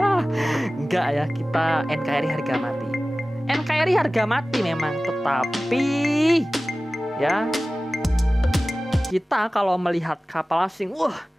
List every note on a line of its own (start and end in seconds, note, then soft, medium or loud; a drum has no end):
0.00 9.11 A#2 medium
0.00 4.05 A#3 medium
0.00 1.66 D#4 medium
0.00 1.66 A4 medium
0.00 4.05 G5 medium
0.00 claves medium
0.03 claves medium
0.05 claves soft
0.29 4.85 C#4 medium
0.44 claves medium
0.55 snare loud
0.69 claves soft
1.05 4.05 C5 medium
1.05 claves medium
1.30 claves soft
1.55 snare loud
1.69 claves medium
1.94 claves soft
2.30 claves medium
2.55 snare loud
2.55 claves medium
2.94 claves medium
3.19 claves medium
3.55 snare loud
3.55 claves medium
3.80 claves soft
4.19 9.11 A#3 medium
4.19 claves medium
4.29 6.05 C#5 medium
4.53 6.85 F4 medium
4.53 snare loud
4.80 claves medium
4.96 9.11 G5 medium
5.05 claves medium
5.44 claves medium
5.55 snare loud
5.80 claves medium
6.05 claves medium
6.30 claves medium
6.44 8.79 D#4 medium
6.44 8.88 A4 medium
6.55 snare loud
6.69 claves medium
6.94 claves soft
7.30 claves medium
7.55 snare loud
7.55 claves medium
7.94 claves medium
8.05 8.45 A#1 medium
8.05 kick loud
8.05 closed hi-hat medium
8.19 9.11 C#4 medium
8.19 closed hi-hat medium
8.44 8.51 F2 medium
8.44 percussion blips medium
8.55 kick loud
8.55 snare loud
8.55 closed hi-hat medium
8.60 9.11 C5 medium
8.69 closed hi-hat medium
8.69 claves medium
8.94 kick loud
8.94 snare medium
9.05 closed hi-hat medium